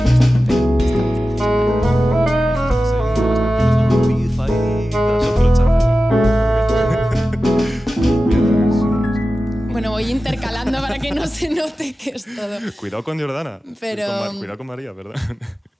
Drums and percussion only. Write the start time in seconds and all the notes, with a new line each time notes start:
0.05 snare
0.20 snare
0.35 mid tom
0.49 snare, hi-hat pedal
0.80 kick, crash
1.38 closed hi-hat
1.83 open hi-hat
2.28 closed hi-hat
2.56 open hi-hat
2.71 open hi-hat
3.15 closed hi-hat
3.60 open hi-hat
3.89 snare
4.03 closed hi-hat
4.32 open hi-hat
4.47 open hi-hat
4.91 closed hi-hat
5.21 snare, open hi-hat
5.36 open hi-hat
5.80 closed hi-hat
6.24 open hi-hat
6.69 closed hi-hat
7.14 snare
7.44 snare
7.58 snare
7.87 snare
8.02 kick, snare
8.31 kick, crash